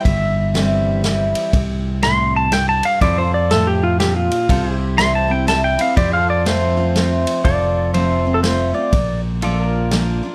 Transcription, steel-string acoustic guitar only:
0.05 1.00 G2 medium
0.54 1.02 E3 medium
0.54 1.02 G3 medium
0.54 1.03 C4 medium
0.54 1.03 E4 medium
1.04 1.51 E3 medium
1.04 1.52 G3 medium
1.04 1.52 C4 medium
1.04 1.52 E4 medium
1.54 2.48 C3 medium
2.03 2.50 A2 medium
2.53 3.00 G2 medium
3.01 3.96 F2 medium
3.51 3.98 A2 medium
4.00 4.48 A#2 medium
4.49 5.44 C3 medium
4.98 5.28 E3 medium
4.98 5.28 G3 medium
4.98 5.28 C4 medium
4.98 5.27 E4 medium
5.28 5.47 C4 soft
5.28 5.46 E4 medium
5.47 5.77 E3 medium
5.47 5.78 G3 medium
5.47 5.78 C4 medium
5.47 5.77 E4 medium
5.78 5.97 C4 soft
5.78 5.96 E4 medium
5.97 6.92 F2 medium
6.46 6.76 F3 medium
6.46 6.76 A3 medium
6.46 6.76 C4 medium
6.46 6.76 F4 medium
6.77 6.95 C4 soft
6.77 6.95 F4 medium
6.96 7.43 F3 medium
6.96 7.43 A3 medium
6.96 7.44 C4 medium
6.96 7.44 F4 medium
7.94 8.24 F3 medium
7.94 8.24 A3 medium
7.94 8.24 C4 medium
7.94 8.24 F4 medium
8.25 8.43 C4 soft
8.25 8.43 F4 medium
8.43 8.73 F3 medium
8.43 8.73 A3 medium
8.43 8.74 C4 medium
8.43 8.73 F4 medium
8.74 8.93 C4 soft
8.74 8.92 F4 medium
8.93 9.88 A#2 medium
9.42 9.90 F3 medium
9.42 9.90 A#3 medium
9.42 9.90 D4 medium
9.42 9.90 F4 medium
9.91 10.21 F3 medium
9.91 10.22 A#3 medium
9.91 10.22 D4 medium
9.91 10.22 F4 medium
10.23 10.35 D4 soft
10.23 10.35 F4 medium

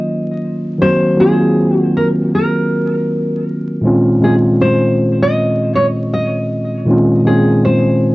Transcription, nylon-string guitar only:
0.00 0.39 D#5 medium
0.82 1.20 C5 loud
1.20 1.77 G#4 loud
1.77 1.96 F#4 loud
1.97 2.07 A#4 medium
2.35 3.43 A#4 medium
4.24 4.34 G#4 medium
4.61 5.18 C5 loud
5.23 5.75 D#5 loud
5.75 5.86 C#5 loud
6.13 6.70 D#5 medium
7.27 7.62 G#4 medium
7.65 8.15 C5 loud

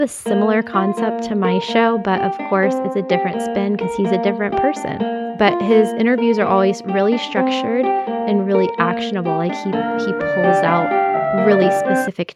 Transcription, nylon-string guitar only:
0.26 0.53 A#3 medium
0.73 0.87 F4 soft
0.97 1.25 A#3 soft
1.44 1.58 A#4 soft
1.68 1.96 A#3 soft
2.15 2.29 G4 soft
2.39 2.53 D4 soft
2.63 2.90 C4 medium
3.10 3.24 G4 medium
3.33 3.61 A#3 soft
3.81 3.95 A#4 soft
4.04 4.32 A#3 medium
4.52 4.66 G4 soft
4.76 4.90 D4 soft
5.00 5.27 A#3 medium
5.47 5.61 F4 medium
5.71 5.98 A#3 soft
6.18 6.32 A#4 soft
6.41 6.69 A#3 medium
6.88 7.02 G4 medium
7.12 7.26 D4 medium
7.36 7.64 C4 medium
7.83 7.97 G4 medium
8.07 8.34 A#3 medium
8.54 8.68 A#4 medium
8.78 9.05 A#3 medium
9.25 9.39 G4 soft
9.49 9.63 D4 medium
9.73 10.00 A#3 medium
10.44 10.57 G4 medium
10.67 10.81 D4 medium
10.91 11.18 G4 medium
11.38 11.51 A#3 medium
11.61 11.75 G4 medium
11.85 11.99 C4 soft

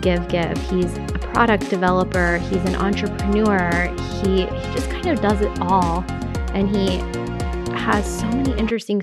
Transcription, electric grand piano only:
2.14 2.50 C4 medium
2.14 2.50 F4 medium
2.14 2.50 G#4 medium
2.14 2.50 F5 loud
2.53 2.90 C4 loud
2.53 2.90 F4 medium
2.53 2.90 G#4 medium
2.53 2.90 F5 loud
2.93 3.16 C4 medium
2.93 3.16 F4 medium
2.93 3.16 G#4 medium
2.93 3.16 F5 loud
3.19 3.55 C4 loud
3.19 3.55 F4 medium
3.19 3.55 G#4 medium
3.19 3.55 F5 loud
3.58 3.95 C4 medium
3.58 3.95 F4 medium
3.58 3.95 G#4 medium
3.58 3.95 G#5 medium
3.98 4.21 C4 loud
3.98 4.21 F4 medium
3.98 4.21 G#4 medium
3.98 4.21 F5 loud
4.24 4.61 C4 medium
4.24 4.61 F4 medium
4.24 4.61 G#4 medium
4.24 4.61 F5 loud
4.64 5.00 C4 loud
4.64 5.00 F4 medium
4.64 5.00 G#4 medium
4.64 5.00 F5 loud
5.03 5.26 C4 medium
5.03 5.26 F4 medium
5.03 5.26 G#4 medium
5.03 5.26 F5 loud
5.29 5.66 C4 loud
5.29 5.66 F4 medium
5.29 5.66 G#4 medium
5.29 5.66 F5 loud
5.69 6.05 C4 medium
5.69 6.05 F4 medium
5.69 6.05 G#4 medium
5.69 6.05 G#5 medium
6.08 6.32 C4 loud
6.08 6.32 F4 medium
6.08 6.32 G#4 medium
6.08 6.32 F5 loud
6.35 6.71 C#4 medium
6.35 6.71 F4 medium
6.35 6.71 A#4 medium
6.35 6.71 F5 loud
6.74 7.11 C#4 loud
6.74 7.11 F4 medium
6.74 7.11 A#4 medium
6.74 7.11 F5 loud
7.14 7.37 C#4 medium
7.14 7.37 F4 medium
7.14 7.37 A#4 medium
7.14 7.37 F5 loud
7.40 7.76 C#4 loud
7.40 7.76 F4 medium
7.40 7.76 A#4 loud
7.40 7.76 F5 loud
7.79 8.16 C#4 medium
7.79 8.16 F4 medium
7.79 8.16 A#4 medium
7.79 8.16 G#5 loud
8.19 8.42 C#4 medium
8.19 8.42 F4 medium
8.19 8.42 A#4 medium
8.19 8.42 F5 loud
8.45 8.70 C#4 medium
8.45 8.70 F4 medium
8.45 8.70 A#4 medium
8.45 8.70 F5 loud

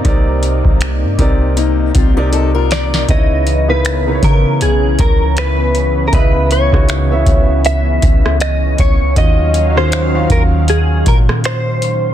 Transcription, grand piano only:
0.00 0.04 C3 medium
0.00 0.05 C4 medium
0.00 0.05 D#4 medium
0.00 0.06 A#4 medium
0.00 0.06 D5 medium
0.04 0.95 C3 medium
0.04 0.95 C4 medium
0.04 0.95 D#4 medium
0.04 0.96 A#4 medium
0.04 0.96 D5 medium
1.18 1.93 C3 medium
1.18 1.93 C4 medium
1.18 1.93 D#4 medium
1.18 1.93 A#4 medium
1.18 1.93 D5 medium
2.16 2.90 C3 medium
2.16 2.90 C4 medium
2.16 2.90 D#4 medium
2.16 2.90 A#4 medium
2.16 2.91 D5 medium
3.09 3.54 C#3 medium
3.09 3.54 B3 medium
3.09 3.54 D#4 medium
3.09 3.54 E4 medium
3.09 3.55 C#5 medium
3.68 3.96 C#3 medium
3.68 3.97 B3 medium
3.68 3.97 D#4 medium
3.68 3.97 E4 medium
3.68 3.97 A#4 medium
4.06 5.24 C#3 medium
4.06 5.24 B3 medium
4.06 5.24 D#4 medium
4.06 5.24 E4 medium
4.06 4.13 A#4 medium
4.15 5.28 C#5 medium
6.12 6.58 C#3 medium
6.12 6.58 B3 medium
6.12 6.58 E4 medium
6.12 6.58 D#5 medium
6.12 6.58 E5 medium
6.72 7.01 C#3 medium
6.72 7.01 B3 medium
6.72 7.01 D#4 medium
6.72 7.01 E4 medium
6.72 7.01 F#4 medium
7.10 8.27 C#3 medium
7.10 8.28 B3 medium
7.10 8.28 C#4 medium
7.10 8.28 E4 medium
7.10 8.28 E5 medium
9.16 9.61 D#3 medium
9.16 9.62 C#4 medium
9.16 9.62 F4 medium
9.16 9.62 F#4 medium
9.16 9.62 D#5 medium
9.76 10.04 D#3 medium
9.76 10.04 C#4 medium
9.76 10.04 F4 medium
9.76 10.05 F#4 medium
9.76 10.05 F5 medium
10.14 11.31 D#3 medium
10.14 11.31 C#4 medium
10.14 11.31 F4 medium
10.14 11.32 F#4 medium
10.14 11.32 F5 medium

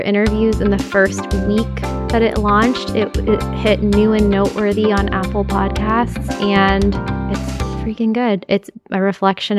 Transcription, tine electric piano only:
0.25 0.86 G3 medium
0.25 0.86 C4 medium
0.25 0.86 F4 medium
0.25 0.86 A4 medium
1.17 1.60 G3 medium
1.17 1.61 C4 medium
1.17 1.61 F4 medium
1.17 1.61 C5 medium
1.82 2.34 G3 medium
1.82 2.34 C4 medium
1.82 2.35 F4 medium
1.82 2.35 A4 medium
2.62 3.05 G3 medium
2.62 3.05 C4 medium
2.62 3.05 F4 medium
2.62 3.05 G4 medium
3.27 3.70 G3 medium
3.27 3.70 C4 medium
3.27 3.70 F4 medium
3.27 3.71 A4 loud
3.92 4.52 G3 medium
3.92 4.52 C4 medium
3.92 4.53 F4 medium
3.92 4.53 A#4 medium
4.84 5.27 G3 medium
4.84 5.27 C4 medium
4.84 5.28 F4 medium
4.84 5.28 C5 medium
5.49 6.01 G3 medium
5.49 6.02 C4 medium
5.49 6.02 F4 medium
5.49 6.02 G4 medium
6.28 6.72 G3 medium
6.28 6.72 C4 medium
6.28 6.72 F4 medium
6.28 6.72 C5 medium
6.93 7.37 G3 medium
6.93 7.37 C4 medium
6.93 7.37 F4 medium
6.93 7.38 A#4 medium
7.07 7.32 G5 medium
7.33 7.58 E5 medium
7.59 7.84 E3 medium
7.59 7.84 A3 medium
7.59 7.84 D4 medium
7.59 7.84 G4 medium

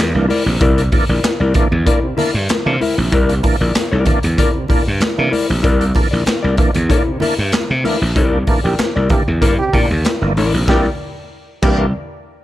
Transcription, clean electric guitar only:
0.14 muted clean electric guitar stroke soft
0.28 0.48 E4 medium
0.28 0.46 A#4 medium
0.28 0.44 D5 medium
0.46 muted clean electric guitar stroke soft
0.61 0.80 E4 medium
0.61 0.80 A#4 medium
0.61 0.81 D5 medium
0.93 muted clean electric guitar stroke soft
1.09 1.23 E4 medium
1.09 1.23 A#4 medium
1.09 1.23 D5 medium
1.24 muted clean electric guitar stroke soft
1.40 1.54 E4 medium
1.40 1.55 A#4 medium
1.40 1.55 D5 medium
1.71 muted clean electric guitar stroke soft
1.86 2.05 E4 medium
1.86 2.02 A#4 medium
1.86 2.01 D5 medium
2.02 muted clean electric guitar stroke soft
2.17 2.33 E4 medium
2.17 2.33 A#4 medium
2.17 2.33 E5 medium
2.34 muted clean electric guitar stroke medium
2.66 muted clean electric guitar stroke soft
2.81 3.00 E4 medium
2.81 2.98 A#4 medium
2.81 2.98 E5 medium
2.98 muted clean electric guitar stroke soft
3.12 3.31 E4 medium
3.12 3.32 A#4 loud
3.12 3.32 D5 loud
3.44 muted clean electric guitar stroke medium
3.61 3.74 E4 medium
3.61 3.74 A#4 medium
3.61 3.74 D5 medium
3.75 muted clean electric guitar stroke soft
3.91 4.05 E4 medium
3.91 4.06 A#4 medium
3.91 4.06 D5 medium
4.06 muted clean electric guitar stroke soft
4.23 muted clean electric guitar stroke medium
4.38 4.57 E4 medium
4.38 4.54 A#4 medium
4.38 4.53 D5 medium
4.54 muted clean electric guitar stroke soft
4.69 4.85 E4 medium
4.69 4.85 A#4 medium
4.69 4.85 D5 medium
4.86 muted clean electric guitar stroke soft
5.00 muted clean electric guitar stroke soft
5.17 muted clean electric guitar stroke medium
5.31 5.51 E4 medium
5.31 5.49 A#4 medium
5.31 5.48 D5 loud
5.49 muted clean electric guitar stroke medium
5.63 5.83 E4 medium
5.63 5.83 A#4 loud
5.63 5.83 D5 loud
5.95 muted clean electric guitar stroke soft
6.11 6.25 E4 medium
6.11 6.25 A#4 medium
6.11 6.25 D5 medium
6.26 muted clean electric guitar stroke soft
6.43 6.56 E4 medium
6.43 6.57 A#4 medium
6.43 6.57 D5 medium
6.57 muted clean electric guitar stroke soft
6.73 muted clean electric guitar stroke medium
6.89 7.10 E4 medium
6.89 7.06 A#4 medium
6.89 7.05 D5 medium
7.06 muted clean electric guitar stroke soft
7.21 7.36 E4 medium
7.21 7.37 A#4 medium
7.21 7.37 E5 medium
7.37 muted clean electric guitar stroke medium
7.69 muted clean electric guitar stroke soft
7.84 8.03 E4 medium
7.84 8.01 A#4 medium
7.84 8.00 E5 medium
8.01 muted clean electric guitar stroke soft
8.16 8.37 E4 loud
8.16 8.37 A#4 medium
8.16 8.37 D5 loud
8.47 muted clean electric guitar stroke soft
8.64 8.78 E4 soft
8.64 8.78 A#4 medium
8.64 8.78 D5 medium
8.79 muted clean electric guitar stroke soft
8.96 9.09 E4 medium
8.96 9.10 A#4 medium
8.96 9.10 D5 medium
9.11 muted clean electric guitar stroke soft
9.27 muted clean electric guitar stroke soft
9.42 9.61 E4 medium
9.42 9.59 A#4 medium
9.42 9.57 D5 medium
9.59 muted clean electric guitar stroke soft
9.74 9.89 E4 medium
9.74 9.89 A#4 medium
9.74 9.89 D5 medium
9.91 muted clean electric guitar stroke soft
10.06 muted clean electric guitar stroke soft
10.23 muted clean electric guitar stroke soft
10.37 10.57 E4 medium
10.37 10.54 A#4 medium
10.37 10.53 D5 medium
10.54 muted clean electric guitar stroke soft
10.69 10.88 E4 medium
10.69 10.88 A#4 medium
10.69 10.89 D5 loud
11.63 11.82 E4 medium
11.63 11.83 A#4 medium
11.63 11.83 D5 medium

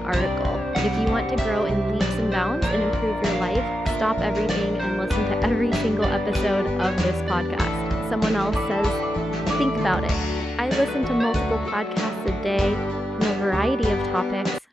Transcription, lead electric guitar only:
0.14 0.63 D5 medium
0.63 0.78 C5 medium
0.75 1.34 F#5 medium
1.39 1.97 E5 loud
2.01 2.33 D5 medium
2.32 2.64 C5 medium
2.63 3.24 D5 medium
3.25 3.86 F5 medium
3.86 4.49 E5 loud
4.50 4.79 D5 medium
4.79 5.09 C5 medium
5.10 5.69 B4 medium
5.72 5.80 E5 medium
6.02 6.36 D5 medium
6.33 6.83 B4 medium
6.81 7.27 C#5 medium
7.28 7.61 D5 medium
7.59 9.42 A4 medium
10.72 10.87 D5 medium
10.88 11.04 B4 medium
11.04 11.19 A4 medium
11.20 11.35 D5 medium
11.36 11.51 B4 medium
11.51 11.66 A4 medium
11.68 13.50 A4 medium

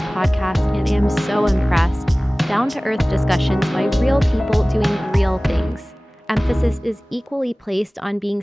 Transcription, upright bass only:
0.55 1.04 C2 loud
1.47 1.71 B1 loud
2.08 2.32 C2 medium
3.00 3.48 C2 loud
3.92 4.16 B1 medium
4.53 4.77 C2 medium
5.45 5.63 C#2 loud
6.37 6.65 C#2 loud

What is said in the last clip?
podcast and am so impressed down to earth discussions by real people doing real things. Emphasis is equally placed on being